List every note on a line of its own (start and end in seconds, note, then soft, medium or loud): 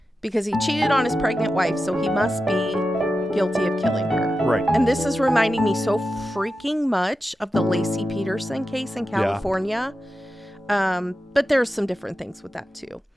0.53 0.81 A2 soft
0.53 0.70 A5 medium
0.82 1.03 E3 soft
0.82 1.03 C#4 soft
0.82 1.03 A4 soft
0.82 1.07 G#5 medium
1.09 1.30 E3 soft
1.09 1.30 C#4 soft
1.09 1.30 A4 soft
1.09 1.37 F#5 medium
1.37 1.58 E3 soft
1.37 1.58 C#4 soft
1.37 1.58 A4 soft
1.37 1.54 E5 medium
1.65 1.86 E3 soft
1.65 1.86 C#4 soft
1.65 1.86 A4 soft
1.65 1.92 D5 medium
1.93 2.13 E3 soft
1.93 2.13 C#4 soft
1.93 2.14 A4 soft
1.93 2.06 C#5 medium
2.06 2.20 F#5 medium
2.20 2.47 A2 soft
2.20 2.45 E5 medium
2.47 2.67 F#3 soft
2.47 2.67 D4 soft
2.47 2.68 A4 soft
2.47 2.74 D5 medium
2.74 2.94 F#3 soft
2.74 2.94 D4 soft
2.74 2.94 A4 soft
2.74 2.92 C#5 medium
2.94 3.01 E5 medium
3.01 3.21 F#3 soft
3.01 3.21 D4 soft
3.01 3.22 A4 soft
3.01 3.51 D5 medium
3.30 3.49 F#3 soft
3.30 3.49 D4 soft
3.30 3.49 A4 soft
3.55 3.76 F#3 soft
3.55 3.76 D4 soft
3.55 3.76 A4 soft
3.55 3.83 D5 medium
3.83 4.10 A2 medium
3.83 4.11 E5 medium
4.10 4.31 E3 soft
4.10 4.31 C#4 soft
4.10 4.32 A4 soft
4.10 4.39 F#5 medium
4.39 4.60 E3 soft
4.39 4.60 C#4 soft
4.39 4.61 A4 soft
4.39 4.68 E5 medium
4.68 4.97 E2 soft
4.68 5.04 G#5 medium
4.98 5.19 E3 soft
4.98 5.20 D4 soft
4.98 5.20 B4 soft
5.28 5.50 E3 soft
5.28 5.51 D4 soft
5.28 5.51 B4 soft
5.28 5.46 G#5 medium
5.58 6.26 A2 soft
5.58 6.35 C#4 soft
5.58 6.35 A4 soft
5.58 6.55 A5 medium
7.54 11.48 A2 soft
7.54 11.48 E3 soft
7.54 11.48 C#4 soft
7.54 11.48 E4 soft
7.54 11.49 A4 soft
7.54 11.49 C#5 soft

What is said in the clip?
because he cheated on his pregnant wife, so he must be guilty of killing her. right. And this is reminding me so freaking much of the Laci Peterson case in California. Um, but there's some different things with that too.